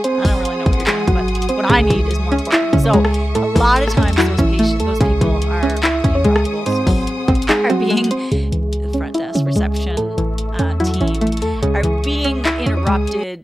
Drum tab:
HH |x-----------o-----------x-----------x---x---x---x-----------x-----------x---x---x---x-----------|x-----------x-----------x-----------x---x---x---x-----------x-----------x-----------x-----------|x-----------o-----------x-----------x--x--x--x--x-----------x-----------x-----------x-----------|x-----------x-----------x-----------x---x---x---x-----------x-----------x-----------x-----------|
CP |------------------------------------------------x-----------------------------------------------|------------------------------------------------x-----------------------------------------------|------------------------------------------------x-----------------------------------------------|------------------------------------------------x-----------------------------------------------|
SD |------------------------------------------------------------------------------------------------|------------------------------------------------------------------------------r-----------------|------------------------------r-----------------------------------------------------------------|------------------------------------------------------------------------------r-----------------|
BD |------------o-----------------------o-----------------------o-----------------------------------|o-----------o-----------------------------------------------o-----------------------------------|------------o-----------------------o-----------------------o-----------------------------------|o-----------o-----------------------------------------------o-----------------------------------|

HH |x-----------o-----------x-----------x---x---x---x-----------x-----------x---x---x---x-----------|x-----------x-----------x-----------x-----------x-----------x-----------x-----------x-----------|x-----------x-----------x-----------x-----------x---x---x---x---x---x---x--x--x--x--x-----------|x-----------x-----------x-----------x-----------x-----------x-----------x-----------x-----------|
CP |------------------------------------------------x-----------------------------------------------|------------------------------------------------------------------------------------------------|------------------------------------------------------------------------------------------------|------------------------------------------------x-----------------------------------------------|
SD |------------------------------------------------------------------------------------------------|------------------------------------------------------------------------------------------------|------------------------------------------------------------------------------------------------|------------------------------------------------------------------------------------------------|
BD |------------o-----------------------o-----------------------------------------------------------|------------------------------------------------------------------------------------------------|------------------------------------------------------------------------------------------------|------------------------------------------------------------------------------------------------|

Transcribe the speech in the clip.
I don't really know what you're doing, but what I need is more important. So a lot of times those patients, those people are the interruptibles, are being the front desk reception uh, team are being interrupted